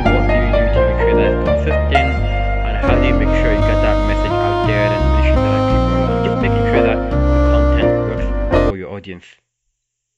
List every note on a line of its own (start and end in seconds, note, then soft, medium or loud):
0.04 0.75 G1 medium
0.04 1.07 F3 medium
0.04 1.07 A#3 medium
0.04 1.07 D4 medium
0.04 0.30 F5 loud
0.29 0.53 D#5 medium
0.53 0.77 D5 medium
0.75 1.43 A#1 medium
0.75 1.00 C5 medium
1.00 1.24 A#4 medium
1.11 1.43 F3 soft
1.11 1.44 A#3 soft
1.11 1.44 D4 medium
1.24 1.46 C5 medium
1.46 2.13 D2 loud
1.46 1.53 D5 medium
1.71 1.93 D#5 medium
1.95 2.85 F5 loud
2.17 2.84 G1 medium
2.83 3.31 C4 medium
2.83 2.92 C#4 medium
2.87 3.55 F1 loud
2.87 3.19 D4 medium
2.87 3.32 F4 medium
2.87 3.32 A#4 medium
2.87 3.33 D#5 medium
3.19 3.27 D4 medium
3.25 3.60 D#4 loud
3.58 4.25 G1 medium
3.58 4.32 D#4 loud
4.29 4.63 G#1 medium
4.29 4.68 F4 loud
4.64 4.98 A#1 loud
4.64 5.36 D#4 loud
5.00 5.33 C2 medium
5.35 5.69 G#1 medium
5.35 6.09 C4 loud
5.70 6.37 A#1 loud
6.08 6.35 A#3 medium
6.36 6.43 C4 medium
6.41 7.08 G#1 medium
6.41 6.87 A#3 medium
6.73 7.02 C4 medium
6.73 7.02 F4 medium
6.73 7.03 A#4 medium
6.73 7.03 D5 medium
7.11 7.78 C2 medium
7.11 8.14 D4 medium
7.80 8.16 A#1 medium
7.80 8.49 C4 medium
7.80 8.50 F4 medium
7.80 8.51 A#4 medium
7.80 8.53 D5 medium
8.17 8.51 G1 medium
8.51 8.71 F1 medium
8.51 8.71 C4 medium
8.51 8.71 D4 medium
8.51 8.71 F4 medium
8.51 8.71 A#4 medium
8.51 8.71 D#5 medium